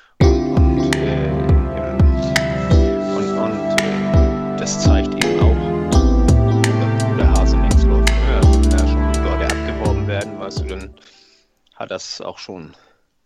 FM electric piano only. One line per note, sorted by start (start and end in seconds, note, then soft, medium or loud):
0.20 0.54 D3 loud
0.20 0.54 C4 medium
0.20 0.54 E4 medium
0.20 0.55 F4 loud
0.20 0.55 G4 loud
0.77 1.61 D3 medium
0.77 1.61 C4 medium
0.77 1.62 E4 medium
0.77 1.62 F4 medium
0.77 1.62 G4 medium
2.70 3.86 B3 medium
2.70 3.87 D4 medium
2.70 3.87 E4 medium
2.70 3.88 G4 medium
4.13 4.58 B3 medium
4.13 4.58 D4 medium
4.13 4.59 E4 medium
4.13 4.60 G4 medium
4.85 5.20 B3 medium
4.85 5.21 D4 medium
4.85 5.22 E4 medium
4.85 5.22 G4 medium
5.20 5.80 E3 medium
5.20 5.81 B3 medium
5.20 5.81 D4 medium
5.20 5.81 F4 medium
5.20 5.82 G#4 loud
5.91 6.25 B3 loud
5.91 6.25 C4 loud
5.91 6.26 E4 loud
5.91 6.27 G4 loud
6.48 7.32 B3 medium
6.48 7.33 C4 medium
6.48 7.33 E4 medium
6.48 7.34 G4 medium
8.41 9.57 A3 medium
8.41 9.58 D4 medium
8.41 9.59 E4 medium
8.41 9.59 G4 medium
9.84 10.29 A3 medium
9.84 10.30 D4 medium
9.84 10.30 E4 medium
9.84 10.31 G4 medium
10.56 11.22 A3 medium
10.56 11.23 D4 medium
10.56 11.23 E4 medium
10.56 10.66 F#4 medium
10.66 11.27 G4 medium
10.93 11.13 D5 medium
11.14 11.28 G5 medium
11.29 11.48 E5 medium
11.50 11.83 C5 medium